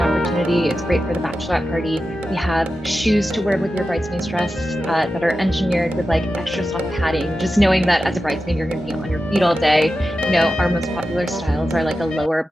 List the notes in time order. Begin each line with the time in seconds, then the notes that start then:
Already playing: G4
0.00 D#2 D#4 A#4, davul low
0.05 G3
0.13 davul high
0.24 F4 G#4, davul high
0.29 G3 D#4
0.36 davul high
0.45 A#1 G3 D#4 G4, davul high
0.49 D#4
0.59 davul high
0.71 G3 D#4, davul high
0.92 D#2 G3 D#4, davul low
1.03 davul high
1.15 G3 D#4, davul high
1.24 davul high
1.34 G3 D#4, davul high
1.42 davul high
1.49 C5, davul low
1.54 D#2 A#4
1.77 G3 D#4 G#4
1.87 davul high
1.97 A#1 G4, davul high
2.23 G3 D#4 F4, davul high
2.33 davul high
2.43 D#2, davul low
2.48 D#4
2.66 G3 D#4, davul high
2.76 davul high
2.85 G3 D#4, davul high
2.95 davul high
3.04 G#1 C5, davul low
3.30 G#3 C4 A#4, davul high
3.42 A#4, davul high
3.50 D#2 G#4, davul high
3.76 G#3 C4 G4, davul high
3.87 davul high
3.95 G#1 G#4, davul low
4.18 G#3 C4, davul high
4.29 davul high
4.37 G#3 C4 D#5, davul high
4.49 davul high
4.55 D#2 C5, davul low
4.81 G3 D#4 A#4, davul high
4.93 davul high
5.01 A#1, davul high
5.24 G#4
5.29 G3 D#4, davul high
5.46 D#2 G4, davul low
5.71 G3 D#4, davul high
5.83 davul high
5.92 G3 D#4, davul high
6.02 davul high
6.07 A#1 D5
6.12 D#5, davul low
6.24 D5, davul high
6.35 F3 D4, davul high
6.44 C5, davul high
6.53 F2 A#4, davul high
6.66 davul high
6.79 F3 D4, davul high
6.89 G#4, davul high
6.98 A#1 G4, davul low
7.10 davul high
7.20 F3 D4 F4, davul high
7.31 davul high
7.38 F3 D4, davul high
7.49 davul high
7.57 D#2, davul low
7.82 G3 D#4, davul high
7.95 davul high
8.01 A#1, davul high
8.28 G3 D#4, davul high
8.41 davul high
8.48 D#2, davul low
8.71 G3 D#4, davul high
8.90 G3 D#4, davul high
9.01 D#5, davul high
9.09 G#1 D5, davul low
9.35 G#3 C4, davul high
9.44 C5, davul high
9.52 D#2 A#4
9.57 davul high
9.77 G#3 C4
9.82 davul high
9.87 C5
9.91 davul high
9.96 G#1 D5, davul low
10.18 C4 D#5
10.23 G#3, davul high
10.34 davul high
10.41 G#3 C4, davul high
10.51 davul high
10.58 D#2, davul low
10.83 G3, davul high
10.88 A#3
10.92 davul high
11.02 A#1, davul high
11.28 G3 A#3, davul high
11.37 davul high
11.47 D#2, davul low
11.70 G3 A#3, davul high
11.82 davul high
11.90 G3 A#3, davul high
12.02 davul high
12.11 D#5
12.17 F5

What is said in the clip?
opportunity. It's great for the bachelorette party. We have shoes to wear with your bridesmaid's dress uh, that are engineered with like extra soft padding. Just knowing that as a bridesmaid, you're going to be on your feet all day. You know, our most popular styles are like a lower